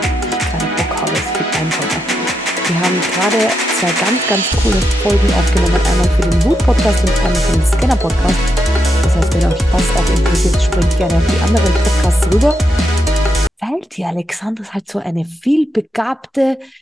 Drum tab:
CC |----------------|----------------|----------------|x---------------|
HH |x-xxx-x-x-xxx-x-|x-xxx-x-x-xxx-x-|x-xxx-x-x-xx----|x-xxx-x-x-xxx-o-|
CP |x---x---x---x---|x-x-x-x-x-x-x-x-|xxxxxxxxxxxx----|----------------|
SD |--r-----------r-|----------------|----------------|--r-----o----r--|
T1 |----------------|----------------|------------oo--|----------------|
T2 |----------------|----------------|---------------o|----------------|
BD |o---o---o---o---|o---o---o---o---|o---o---o-------|o--o--o---------|

CC |----------------|----------------|----------------|----------------|
HH |x-xxx-x-x-xxx-o-|x-xxx-x-x-xxx-o-|x-xxx-x-x-xxx-o-|x-xxx-x-x-xxx-o-|
CP |----------------|----------------|----------------|----------------|
SD |--r-----o----r--|--r-----o----r--|r-r-----o----r--|--r-----o----r--|
T1 |----------------|----------------|----------------|----------------|
T2 |----------------|----------------|----------------|----------------|
BD |o--o--o---------|o--o--o---------|o--o--o---------|o--o--o---------|

CC |----------------|
HH |x-xxx-x-x-xxx-o-|
CP |----------------|
SD |--r-----o----r--|
T1 |----------------|
T2 |----------------|
BD |o--o--o---------|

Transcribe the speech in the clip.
wie ich gerade Bock habe. Ist viel einfacher. Wir haben gerade zwei ganz, ganz coole Folgen aufgenommen. Einmal für den Wut-Podcast und einmal für den Scanner-Podcast. Das heißt, wenn euch das auch interessiert, springt gerne auf die anderen Podcasts rüber. Weil die Alexandra halt so eine vielbegabte,